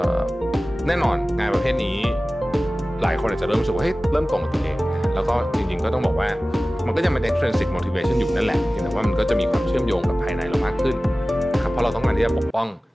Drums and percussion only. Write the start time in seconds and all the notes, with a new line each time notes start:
0.04 kick, closed hi-hat
0.29 closed hi-hat
0.54 kick, snare, closed hi-hat
0.79 closed hi-hat
1.04 kick, closed hi-hat
1.29 closed hi-hat
1.54 kick, snare, closed hi-hat
1.79 closed hi-hat
2.04 kick, closed hi-hat
2.29 closed hi-hat
2.54 kick, snare, closed hi-hat
2.79 closed hi-hat
3.04 kick, closed hi-hat
3.29 closed hi-hat
3.54 kick, snare, closed hi-hat
3.79 closed hi-hat
4.04 kick, closed hi-hat
4.29 closed hi-hat
4.54 kick, snare, closed hi-hat
4.79 closed hi-hat
5.04 kick, closed hi-hat
5.29 closed hi-hat
5.54 kick, snare, closed hi-hat
5.79 closed hi-hat
6.04 kick, closed hi-hat
6.29 closed hi-hat
6.54 kick, snare, closed hi-hat
6.79 closed hi-hat
7.04 kick, closed hi-hat
7.29 closed hi-hat
7.54 kick, snare, closed hi-hat
7.79 closed hi-hat
8.04 kick, closed hi-hat, crash
8.29 closed hi-hat
8.41 closed hi-hat
8.54 kick, snare, closed hi-hat
8.79 closed hi-hat
8.91 closed hi-hat
9.04 kick, closed hi-hat
9.29 closed hi-hat
9.41 closed hi-hat
9.54 kick, snare, closed hi-hat
9.79 closed hi-hat
9.91 closed hi-hat
10.04 kick, closed hi-hat
10.29 closed hi-hat
10.41 closed hi-hat
10.54 kick, snare, closed hi-hat
10.79 closed hi-hat
10.91 closed hi-hat
11.04 kick, closed hi-hat
11.29 closed hi-hat
11.41 closed hi-hat
11.54 kick, snare, closed hi-hat
11.79 closed hi-hat
11.92 closed hi-hat
12.04 kick, closed hi-hat
12.29 closed hi-hat
12.41 closed hi-hat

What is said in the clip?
แน่นอนงานประเภทนี้หลายคนอาจจะเริ่มรู้สึกว่าเฮ้ยเริ่มตรงกับตัวเองนะฮะแล้วก็จริง ๆ ก็ต้องบอกว่า มันก็ยังเป็น extrinsic motivation อยู่นั่นแหละเพียงแต่ว่ามันก็จะมีความเชื่อมโยงกับภายในเรามากขึ้น นะครับเพราะเราต้องการที่จะปกป้อง